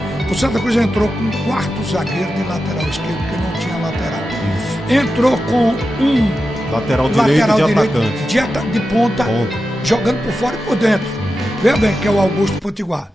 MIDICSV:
0, 0, Header, 1, 8, 480
1, 0, Start_track
1, 0, Key_signature, 1, "major"
1, 0, Tempo, 743494
1, 1829, Time_signature, 4, 2, 24, 8
1, 8135, End_track
2, 0, Start_track
2, 0, Title_t, "String machine"
2, 0, Program_c, 0, 50
2, 0, Note_on_c, 0, 67, 75
2, 0, Note_on_c, 0, 74, 77
2, 0, Note_on_c, 0, 83, 72
2, 0, Note_on_c, 0, 86, 86
2, 1807, Note_off_c, 0, 67, 0
2, 1810, Note_off_c, 0, 86, 0
2, 1811, Note_off_c, 0, 74, 0
2, 1819, Note_on_c, 0, 76, 65
2, 1820, Note_on_c, 0, 81, 88
2, 1823, Note_on_c, 0, 69, 73
2, 3730, Note_off_c, 0, 81, 0
2, 3730, Note_off_c, 0, 83, 0
2, 3740, Note_on_c, 0, 78, 74
2, 3743, Note_on_c, 0, 86, 94
2, 5644, Note_off_c, 0, 76, 0
2, 5645, Note_off_c, 0, 69, 0
2, 5648, Note_off_c, 0, 78, 0
2, 5649, Note_off_c, 0, 86, 0
2, 5669, Note_on_c, 0, 67, 78
2, 5674, Note_on_c, 0, 79, 86
2, 5675, Note_on_c, 0, 83, 66
2, 5677, Note_on_c, 0, 76, 68
2, 6620, Note_off_c, 0, 67, 0
2, 6622, Note_off_c, 0, 79, 0
2, 6624, Note_off_c, 0, 76, 0
2, 6637, Note_on_c, 0, 69, 76
2, 6642, Note_on_c, 0, 86, 85
2, 6645, Note_on_c, 0, 78, 63
2, 7569, Note_off_c, 0, 83, 0
2, 7581, Note_off_c, 0, 69, 0
2, 7583, Note_off_c, 0, 86, 0
2, 7585, Note_off_c, 0, 78, 0
2, 7607, Note_on_c, 0, 74, 77
2, 7610, Note_on_c, 0, 86, 84
2, 7611, Note_on_c, 0, 67, 78
2, 7614, Note_on_c, 0, 83, 80
2, 8135, Note_off_c, 0, 67, 0
2, 8135, Note_off_c, 0, 74, 0
2, 8135, Note_off_c, 0, 83, 0
2, 8135, Note_off_c, 0, 86, 0
2, 8135, End_track
3, 0, Start_track
3, 0, Title_t, "Lead electric guitar"
3, 0, Program_c, 1, 29
3, 0, Note_on_c, 1, 76, 83
3, 125, Note_off_c, 1, 76, 0
3, 128, Note_on_c, 1, 78, 90
3, 369, Note_off_c, 1, 78, 0
3, 372, Note_on_c, 1, 79, 97
3, 853, Note_off_c, 1, 79, 0
3, 855, Note_on_c, 1, 81, 91
3, 1333, Note_off_c, 1, 81, 0
3, 1335, Note_on_c, 1, 79, 100
3, 1807, Note_off_c, 1, 79, 0
3, 1810, Note_on_c, 1, 81, 110
3, 2288, Note_off_c, 1, 81, 0
3, 2291, Note_on_c, 1, 78, 88
3, 2665, Note_off_c, 1, 78, 0
3, 2665, Note_on_c, 1, 76, 88
3, 2775, Note_off_c, 1, 76, 0
3, 2775, Note_on_c, 1, 76, 82
3, 3248, Note_on_c, 1, 67, 78
3, 3279, Note_off_c, 1, 76, 0
3, 3738, Note_on_c, 1, 69, 88
3, 3756, Note_off_c, 1, 67, 0
3, 3976, Note_on_c, 1, 76, 82
3, 3994, Note_off_c, 1, 69, 0
3, 4697, Note_off_c, 1, 76, 0
3, 4700, Note_on_c, 1, 74, 87
3, 5181, Note_on_c, 1, 72, 85
3, 5202, Note_off_c, 1, 74, 0
3, 5653, Note_off_c, 1, 72, 0
3, 5655, Note_on_c, 1, 71, 84
3, 6139, Note_off_c, 1, 71, 0
3, 6141, Note_on_c, 1, 72, 78
3, 6390, Note_on_c, 1, 74, 81
3, 6394, Note_off_c, 1, 72, 0
3, 7083, Note_off_c, 1, 74, 0
3, 7589, Note_on_c, 1, 79, 120
3, 8135, Note_off_c, 1, 79, 0
3, 8135, End_track
4, 0, Start_track
4, 0, Title_t, "Clean electric guitar"
4, 0, Program_c, 2, 27
4, 0, Note_on_c, 2, 71, 86
4, 135, Note_off_c, 2, 71, 0
4, 137, Note_on_c, 2, 69, 53
4, 376, Note_off_c, 2, 69, 0
4, 378, Note_on_c, 2, 71, 76
4, 611, Note_off_c, 2, 71, 0
4, 613, Note_on_c, 2, 69, 68
4, 859, Note_off_c, 2, 69, 0
4, 862, Note_on_c, 2, 71, 81
4, 1094, Note_off_c, 2, 71, 0
4, 1101, Note_on_c, 2, 71, 63
4, 1342, Note_off_c, 2, 71, 0
4, 1345, Note_on_c, 2, 69, 78
4, 1583, Note_off_c, 2, 69, 0
4, 1586, Note_on_c, 2, 71, 75
4, 1820, Note_off_c, 2, 71, 0
4, 1828, Note_on_c, 2, 71, 99
4, 2068, Note_off_c, 2, 71, 0
4, 2070, Note_on_c, 2, 69, 60
4, 2306, Note_off_c, 2, 69, 0
4, 2308, Note_on_c, 2, 71, 82
4, 2542, Note_off_c, 2, 71, 0
4, 2545, Note_on_c, 2, 69, 73
4, 2782, Note_off_c, 2, 69, 0
4, 2785, Note_on_c, 2, 71, 80
4, 3018, Note_off_c, 2, 71, 0
4, 3025, Note_on_c, 2, 71, 71
4, 3264, Note_off_c, 2, 71, 0
4, 3266, Note_on_c, 2, 69, 86
4, 3509, Note_off_c, 2, 69, 0
4, 3511, Note_on_c, 2, 71, 72
4, 3745, Note_off_c, 2, 71, 0
4, 3752, Note_on_c, 2, 71, 96
4, 3989, Note_off_c, 2, 71, 0
4, 3991, Note_on_c, 2, 69, 71
4, 4226, Note_off_c, 2, 69, 0
4, 4228, Note_on_c, 2, 71, 77
4, 4471, Note_off_c, 2, 71, 0
4, 4473, Note_on_c, 2, 69, 72
4, 4714, Note_off_c, 2, 69, 0
4, 4718, Note_on_c, 2, 71, 72
4, 4954, Note_off_c, 2, 71, 0
4, 4962, Note_on_c, 2, 71, 67
4, 5196, Note_off_c, 2, 71, 0
4, 5198, Note_on_c, 2, 69, 84
4, 5433, Note_off_c, 2, 69, 0
4, 5435, Note_on_c, 2, 83, 75
4, 5675, Note_off_c, 2, 83, 0
4, 5675, Note_on_c, 2, 71, 90
4, 5914, Note_off_c, 2, 71, 0
4, 5916, Note_on_c, 2, 69, 65
4, 6153, Note_on_c, 2, 83, 77
4, 6154, Note_off_c, 2, 69, 0
4, 6392, Note_off_c, 2, 83, 0
4, 6394, Note_on_c, 2, 69, 76
4, 6632, Note_off_c, 2, 69, 0
4, 6634, Note_on_c, 2, 71, 78
4, 6861, Note_off_c, 2, 71, 0
4, 6869, Note_on_c, 2, 71, 67
4, 7109, Note_off_c, 2, 71, 0
4, 7112, Note_on_c, 2, 69, 78
4, 7349, Note_off_c, 2, 69, 0
4, 7351, Note_on_c, 2, 71, 73
4, 7579, Note_off_c, 2, 71, 0
4, 7586, Note_on_c, 2, 71, 95
4, 7826, Note_off_c, 2, 71, 0
4, 7826, Note_on_c, 2, 69, 69
4, 8061, Note_on_c, 2, 71, 90
4, 8065, Note_off_c, 2, 69, 0
4, 8135, Note_off_c, 2, 71, 0
4, 8135, End_track
5, 0, Start_track
5, 0, Title_t, "Clean electric guitar"
5, 0, Program_c, 3, 27
5, 0, Note_on_c, 3, 43, 82
5, 0, Note_on_c, 3, 50, 83
5, 0, Note_on_c, 3, 55, 85
5, 0, Note_on_c, 3, 59, 74
5, 0, Note_on_c, 3, 62, 91
5, 0, Note_on_c, 3, 67, 84
5, 603, Note_off_c, 3, 43, 0
5, 606, Note_off_c, 3, 50, 0
5, 607, Note_off_c, 3, 67, 0
5, 610, Note_off_c, 3, 55, 0
5, 610, Note_off_c, 3, 62, 0
5, 615, Note_on_c, 3, 67, 74
5, 618, Note_on_c, 3, 62, 78
5, 626, Note_off_c, 3, 59, 0
5, 629, Note_on_c, 3, 59, 67
5, 630, Note_on_c, 3, 55, 63
5, 633, Note_on_c, 3, 50, 65
5, 641, Note_on_c, 3, 43, 66
5, 1328, Note_off_c, 3, 67, 0
5, 1329, Note_off_c, 3, 43, 0
5, 1330, Note_off_c, 3, 62, 0
5, 1335, Note_off_c, 3, 50, 0
5, 1335, Note_off_c, 3, 55, 0
5, 1335, Note_off_c, 3, 59, 0
5, 1337, Note_on_c, 3, 43, 66
5, 1343, Note_on_c, 3, 50, 63
5, 1346, Note_on_c, 3, 55, 83
5, 1355, Note_on_c, 3, 59, 69
5, 1355, Note_on_c, 3, 62, 84
5, 1359, Note_on_c, 3, 67, 81
5, 1809, Note_off_c, 3, 43, 0
5, 1812, Note_off_c, 3, 50, 0
5, 1814, Note_off_c, 3, 55, 0
5, 1818, Note_off_c, 3, 59, 0
5, 1818, Note_off_c, 3, 62, 0
5, 1820, Note_off_c, 3, 67, 0
5, 1820, Note_on_c, 3, 45, 80
5, 1827, Note_on_c, 3, 52, 86
5, 1831, Note_on_c, 3, 60, 94
5, 1837, Note_on_c, 3, 59, 99
5, 1841, Note_on_c, 3, 64, 86
5, 2532, Note_off_c, 3, 45, 0
5, 2535, Note_off_c, 3, 64, 0
5, 2538, Note_off_c, 3, 60, 0
5, 2538, Note_on_c, 3, 64, 77
5, 2541, Note_off_c, 3, 59, 0
5, 2549, Note_on_c, 3, 59, 78
5, 2552, Note_on_c, 3, 60, 67
5, 2559, Note_off_c, 3, 52, 0
5, 2561, Note_on_c, 3, 52, 61
5, 2564, Note_on_c, 3, 45, 67
5, 3250, Note_off_c, 3, 45, 0
5, 3257, Note_off_c, 3, 59, 0
5, 3258, Note_on_c, 3, 45, 76
5, 3259, Note_off_c, 3, 60, 0
5, 3262, Note_off_c, 3, 52, 0
5, 3264, Note_on_c, 3, 52, 74
5, 3270, Note_on_c, 3, 60, 74
5, 3278, Note_off_c, 3, 64, 0
5, 3278, Note_on_c, 3, 59, 75
5, 3281, Note_on_c, 3, 64, 70
5, 3732, Note_off_c, 3, 45, 0
5, 3738, Note_off_c, 3, 60, 0
5, 3742, Note_off_c, 3, 59, 0
5, 3748, Note_off_c, 3, 52, 0
5, 3748, Note_on_c, 3, 50, 86
5, 3751, Note_on_c, 3, 54, 86
5, 3755, Note_on_c, 3, 57, 86
5, 3766, Note_on_c, 3, 62, 93
5, 3767, Note_off_c, 3, 64, 0
5, 3770, Note_on_c, 3, 64, 96
5, 4457, Note_off_c, 3, 50, 0
5, 4459, Note_off_c, 3, 54, 0
5, 4461, Note_off_c, 3, 57, 0
5, 4462, Note_off_c, 3, 64, 0
5, 4465, Note_off_c, 3, 62, 0
5, 4469, Note_on_c, 3, 64, 77
5, 4472, Note_on_c, 3, 62, 68
5, 4478, Note_on_c, 3, 57, 75
5, 4486, Note_on_c, 3, 54, 68
5, 4489, Note_on_c, 3, 50, 63
5, 5178, Note_off_c, 3, 64, 0
5, 5179, Note_off_c, 3, 62, 0
5, 5182, Note_off_c, 3, 57, 0
5, 5185, Note_off_c, 3, 50, 0
5, 5186, Note_off_c, 3, 54, 0
5, 5192, Note_on_c, 3, 50, 66
5, 5195, Note_on_c, 3, 54, 74
5, 5204, Note_on_c, 3, 57, 71
5, 5211, Note_on_c, 3, 62, 78
5, 5216, Note_on_c, 3, 64, 85
5, 5659, Note_off_c, 3, 50, 0
5, 5660, Note_off_c, 3, 54, 0
5, 5664, Note_off_c, 3, 57, 0
5, 5664, Note_on_c, 3, 48, 88
5, 5668, Note_off_c, 3, 62, 0
5, 5670, Note_off_c, 3, 64, 0
5, 5671, Note_on_c, 3, 52, 91
5, 5681, Note_on_c, 3, 55, 92
5, 5689, Note_on_c, 3, 64, 88
5, 6373, Note_off_c, 3, 48, 0
5, 6377, Note_off_c, 3, 52, 0
5, 6377, Note_off_c, 3, 64, 0
5, 6382, Note_off_c, 3, 55, 0
5, 6385, Note_on_c, 3, 64, 73
5, 6392, Note_on_c, 3, 59, 73
5, 6402, Note_on_c, 3, 55, 65
5, 6404, Note_on_c, 3, 52, 65
5, 6409, Note_on_c, 3, 48, 69
5, 6614, Note_off_c, 3, 64, 0
5, 6617, Note_off_c, 3, 59, 0
5, 6622, Note_off_c, 3, 55, 0
5, 6623, Note_off_c, 3, 52, 0
5, 6626, Note_off_c, 3, 48, 0
5, 6630, Note_on_c, 3, 50, 80
5, 6637, Note_on_c, 3, 57, 86
5, 6646, Note_on_c, 3, 59, 87
5, 6653, Note_on_c, 3, 66, 87
5, 7334, Note_off_c, 3, 50, 0
5, 7334, Note_off_c, 3, 66, 0
5, 7338, Note_off_c, 3, 57, 0
5, 7341, Note_on_c, 3, 66, 77
5, 7342, Note_off_c, 3, 59, 0
5, 7356, Note_on_c, 3, 59, 71
5, 7359, Note_on_c, 3, 57, 63
5, 7367, Note_on_c, 3, 50, 64
5, 7570, Note_off_c, 3, 66, 0
5, 7577, Note_off_c, 3, 59, 0
5, 7579, Note_off_c, 3, 57, 0
5, 7583, Note_off_c, 3, 50, 0
5, 7589, Note_on_c, 3, 43, 79
5, 7596, Note_on_c, 3, 50, 94
5, 7599, Note_on_c, 3, 55, 88
5, 7604, Note_on_c, 3, 59, 94
5, 7607, Note_on_c, 3, 62, 94
5, 7610, Note_on_c, 3, 67, 97
5, 8135, Note_off_c, 3, 43, 0
5, 8135, Note_off_c, 3, 50, 0
5, 8135, Note_off_c, 3, 55, 0
5, 8135, Note_off_c, 3, 59, 0
5, 8135, Note_off_c, 3, 62, 0
5, 8135, Note_off_c, 3, 67, 0
5, 8135, End_track
6, 0, Start_track
6, 0, Title_t, "Distorted electric guitar"
6, 0, Program_c, 4, 30
6, 1836, Note_on_c, 4, 57, 94
6, 2541, Note_off_c, 4, 57, 0
6, 2543, Note_on_c, 4, 57, 72
6, 3254, Note_off_c, 4, 57, 0
6, 3287, Note_on_c, 4, 57, 82
6, 3746, Note_off_c, 4, 57, 0
6, 5686, Note_on_c, 4, 60, 91
6, 6378, Note_off_c, 4, 60, 0
6, 6386, Note_on_c, 4, 60, 70
6, 6614, Note_off_c, 4, 60, 0
6, 6639, Note_on_c, 4, 62, 83
6, 7333, Note_off_c, 4, 62, 0
6, 7341, Note_on_c, 4, 62, 77
6, 7569, Note_off_c, 4, 62, 0
6, 8056, Note_on_c, 4, 43, 82
6, 8064, Note_on_c, 4, 50, 81
6, 8077, Note_on_c, 4, 55, 93
6, 8135, Note_off_c, 4, 43, 0
6, 8135, Note_off_c, 4, 50, 0
6, 8135, Note_off_c, 4, 55, 0
6, 8135, End_track
7, 0, Start_track
7, 0, Title_t, "Picked electric bass"
7, 0, Program_c, 5, 34
7, 0, Note_on_c, 5, 31, 99
7, 113, Note_off_c, 5, 31, 0
7, 137, Note_on_c, 5, 31, 87
7, 351, Note_off_c, 5, 31, 0
7, 371, Note_on_c, 5, 31, 88
7, 588, Note_off_c, 5, 31, 0
7, 617, Note_on_c, 5, 31, 85
7, 832, Note_off_c, 5, 31, 0
7, 861, Note_on_c, 5, 31, 84
7, 1075, Note_off_c, 5, 31, 0
7, 1101, Note_on_c, 5, 31, 81
7, 1315, Note_off_c, 5, 31, 0
7, 1338, Note_on_c, 5, 43, 81
7, 1553, Note_off_c, 5, 43, 0
7, 1574, Note_on_c, 5, 31, 79
7, 1792, Note_off_c, 5, 31, 0
7, 1825, Note_on_c, 5, 33, 90
7, 2038, Note_off_c, 5, 33, 0
7, 2067, Note_on_c, 5, 33, 80
7, 2280, Note_off_c, 5, 33, 0
7, 2296, Note_on_c, 5, 33, 86
7, 2514, Note_off_c, 5, 33, 0
7, 2547, Note_on_c, 5, 43, 93
7, 2760, Note_off_c, 5, 43, 0
7, 2776, Note_on_c, 5, 33, 85
7, 2994, Note_off_c, 5, 33, 0
7, 3018, Note_on_c, 5, 33, 84
7, 3236, Note_off_c, 5, 33, 0
7, 3263, Note_on_c, 5, 33, 75
7, 3479, Note_off_c, 5, 33, 0
7, 3509, Note_on_c, 5, 33, 87
7, 3722, Note_off_c, 5, 33, 0
7, 3753, Note_on_c, 5, 38, 97
7, 3965, Note_off_c, 5, 38, 0
7, 3991, Note_on_c, 5, 38, 77
7, 4203, Note_off_c, 5, 38, 0
7, 4228, Note_on_c, 5, 38, 83
7, 4442, Note_off_c, 5, 38, 0
7, 4479, Note_on_c, 5, 38, 93
7, 4688, Note_off_c, 5, 38, 0
7, 4702, Note_on_c, 5, 38, 85
7, 4918, Note_off_c, 5, 38, 0
7, 4943, Note_on_c, 5, 38, 85
7, 5159, Note_off_c, 5, 38, 0
7, 5186, Note_on_c, 5, 50, 73
7, 5401, Note_off_c, 5, 50, 0
7, 5425, Note_on_c, 5, 38, 85
7, 5640, Note_off_c, 5, 38, 0
7, 7588, Note_on_c, 5, 31, 93
7, 7894, Note_off_c, 5, 31, 0
7, 8060, Note_on_c, 5, 31, 94
7, 8135, Note_off_c, 5, 31, 0
7, 8135, End_track
8, 0, Start_track
8, 0, Title_t, "Drums"
8, 139, Note_on_c, 9, 36, 78
8, 204, Note_off_c, 9, 36, 0
8, 259, Note_on_c, 9, 36, 78
8, 323, Note_off_c, 9, 36, 0
8, 373, Note_on_c, 9, 46, 49
8, 437, Note_off_c, 9, 46, 0
8, 621, Note_on_c, 9, 36, 75
8, 685, Note_off_c, 9, 36, 0
8, 857, Note_on_c, 9, 46, 44
8, 864, Note_on_c, 9, 38, 90
8, 922, Note_off_c, 9, 46, 0
8, 928, Note_off_c, 9, 38, 0
8, 1349, Note_on_c, 9, 46, 45
8, 1414, Note_off_c, 9, 46, 0
8, 1821, Note_on_c, 9, 46, 44
8, 1825, Note_on_c, 9, 36, 97
8, 1886, Note_off_c, 9, 46, 0
8, 1889, Note_off_c, 9, 36, 0
8, 2065, Note_on_c, 9, 36, 74
8, 2130, Note_off_c, 9, 36, 0
8, 2186, Note_on_c, 9, 36, 77
8, 2250, Note_off_c, 9, 36, 0
8, 2306, Note_on_c, 9, 46, 49
8, 2370, Note_off_c, 9, 46, 0
8, 2547, Note_on_c, 9, 36, 78
8, 2612, Note_off_c, 9, 36, 0
8, 2789, Note_on_c, 9, 46, 45
8, 2795, Note_on_c, 9, 38, 96
8, 2853, Note_off_c, 9, 46, 0
8, 2860, Note_off_c, 9, 38, 0
8, 3272, Note_on_c, 9, 46, 47
8, 3337, Note_off_c, 9, 46, 0
8, 3749, Note_on_c, 9, 46, 49
8, 3753, Note_on_c, 9, 36, 97
8, 3814, Note_off_c, 9, 46, 0
8, 3818, Note_off_c, 9, 36, 0
8, 3993, Note_on_c, 9, 36, 78
8, 4058, Note_off_c, 9, 36, 0
8, 4114, Note_on_c, 9, 36, 75
8, 4179, Note_off_c, 9, 36, 0
8, 4238, Note_on_c, 9, 46, 41
8, 4302, Note_off_c, 9, 46, 0
8, 4476, Note_on_c, 9, 36, 81
8, 4540, Note_off_c, 9, 36, 0
8, 4721, Note_on_c, 9, 46, 45
8, 4727, Note_on_c, 9, 38, 99
8, 4785, Note_off_c, 9, 46, 0
8, 4792, Note_off_c, 9, 38, 0
8, 5203, Note_on_c, 9, 46, 45
8, 5267, Note_off_c, 9, 46, 0
8, 7115, Note_on_c, 9, 38, 57
8, 7180, Note_off_c, 9, 38, 0
8, 7359, Note_on_c, 9, 38, 82
8, 7423, Note_off_c, 9, 38, 0
8, 7477, Note_on_c, 9, 38, 73
8, 7542, Note_off_c, 9, 38, 0
8, 7591, Note_on_c, 9, 49, 116
8, 7591, Note_on_c, 9, 57, 55
8, 7593, Note_on_c, 9, 36, 102
8, 7655, Note_off_c, 9, 49, 0
8, 7655, Note_off_c, 9, 57, 0
8, 7658, Note_off_c, 9, 36, 0
8, 7719, Note_on_c, 9, 38, 33
8, 7783, Note_off_c, 9, 38, 0
8, 8074, Note_on_c, 9, 57, 56
8, 8135, Note_off_c, 9, 57, 0
8, 8135, End_track
0, 0, End_of_file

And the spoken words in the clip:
O Santa Cruz entrou com um quarto zagueiro de lateral esquerdo, porque não tinha lateral. Isso. Entrou com um Lateral direito de atacante. De, de ponta, Ponta. jogando por fora e por dentro. Veja bem, que é o Augusto Potiguar.